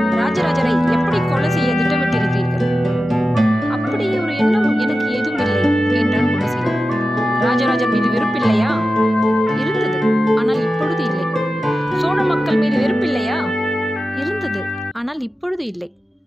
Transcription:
0.00 0.33 F#2 medium
0.00 0.26 A3 medium
0.00 0.35 D#4 medium
0.12 0.36 F#3 medium
0.36 3.31 E2 medium
0.36 1.12 E4 medium
0.62 1.01 B3 medium
0.87 1.26 G3 medium
1.11 1.51 B2 soft
1.11 1.34 F#4 medium
1.35 1.76 G3 medium
1.35 2.80 G4 medium
1.62 2.01 B3 medium
1.85 2.25 G3 medium
2.12 2.90 B2 medium
2.60 2.99 B3 medium
2.85 3.24 G3 medium
3.10 3.35 B2 medium
3.35 5.34 A2 medium
3.35 3.86 D5 medium
3.62 4.01 D4 medium
3.84 4.26 C4 medium
3.84 5.38 F#5 loud
4.13 4.52 C5 medium
4.39 4.78 A3 medium
4.64 5.03 D4 medium
4.88 5.28 C4 medium
5.14 5.38 C5 medium
5.36 6.36 G2 medium
5.36 6.40 A4 loud
5.64 6.03 D4 medium
5.90 6.29 B3 medium
6.15 6.39 D3 medium
6.39 8.39 B2 medium
6.39 6.64 B4 medium
6.63 7.06 E4 medium
6.63 6.91 C5 medium
6.89 7.31 G#3 medium
6.89 8.44 D5 loud
7.17 7.57 G#4 medium
7.42 7.82 B3 medium
7.68 8.07 E4 medium
7.92 8.32 G#3 medium
8.17 8.42 G#4 medium
8.42 9.44 A2 medium
8.42 9.48 C5 medium
8.69 9.11 E4 medium
8.96 9.37 A3 medium
9.22 9.48 A4 soft
9.47 10.51 D3 medium
9.47 10.00 A4 medium
9.74 10.16 F#4 medium
10.01 10.43 A3 soft
10.01 10.34 C5 medium
10.27 10.53 A4 soft
10.54 11.59 E3 medium
10.54 11.36 D5 medium
10.82 11.24 G4 soft
11.09 11.52 C4 soft
11.35 11.64 C5 medium
11.35 11.63 C5 soft
11.63 12.76 D3 medium
11.63 12.51 B4 medium
11.91 12.38 F#4 soft
12.19 12.67 C4 soft
12.50 12.79 A3 soft
12.50 12.79 A4 medium
12.73 14.92 G2 medium
12.73 14.92 B3 soft
12.73 14.92 G4 soft
12.80 13.97 A4 medium
13.95 14.92 G4 medium

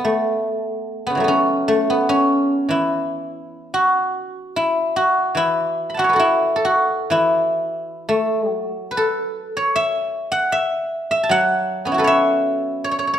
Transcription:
0.00 1.06 B3 soft
0.05 1.20 A3 medium
1.07 1.30 C#3 soft
1.07 1.24 B3 medium
1.15 2.68 E3 soft
1.15 2.75 F#3 soft
1.20 1.68 A3 soft
1.24 1.90 B3 soft
1.24 2.09 C#4 medium
1.68 5.01 A3 medium
1.90 5.00 B3 medium
2.09 4.98 C#4 medium
2.69 5.15 E3 soft
2.69 4.56 E4 medium
3.74 4.96 F#4 medium
4.56 5.37 E4 medium
4.96 5.99 F#4 medium
5.35 7.09 E3 soft
5.35 6.19 E4 medium
5.90 7.25 B5 soft
5.94 7.57 F#5 soft
5.94 7.39 A5 soft
5.99 6.15 F#4 medium
5.99 7.72 E5 soft
6.04 7.95 C#5 soft
6.09 6.55 A4 soft
6.09 8.14 B4 soft
6.16 7.11 E4 medium
6.16 6.64 F#4 medium
6.56 8.75 A4 medium
6.65 9.08 F#4 medium
7.10 9.75 E3 medium
7.10 9.72 E4 medium
8.09 8.52 A3 medium
8.52 11.29 F#3 medium
8.91 10.96 B4 medium
8.97 11.17 A4 medium
9.57 11.47 C#5 medium
9.76 10.52 E5 medium
10.32 11.31 F#5 medium
10.52 11.11 E5 medium
11.11 12.07 E5 medium
11.23 12.68 A5 medium
11.29 13.18 F#3 medium
11.29 12.92 F#5 loud
11.85 13.18 B3 soft
11.85 13.18 C#4 soft
11.92 13.18 E4 soft
11.92 13.18 F#4 soft
11.98 13.18 A4 medium
11.98 13.18 B4 medium
12.04 12.84 C#5 medium
12.04 13.18 E5 medium
12.84 12.91 C#5 medium
12.91 12.98 C#5 medium
12.99 13.07 C#5 medium
13.07 13.13 C#5 soft
13.14 13.18 C#5 medium

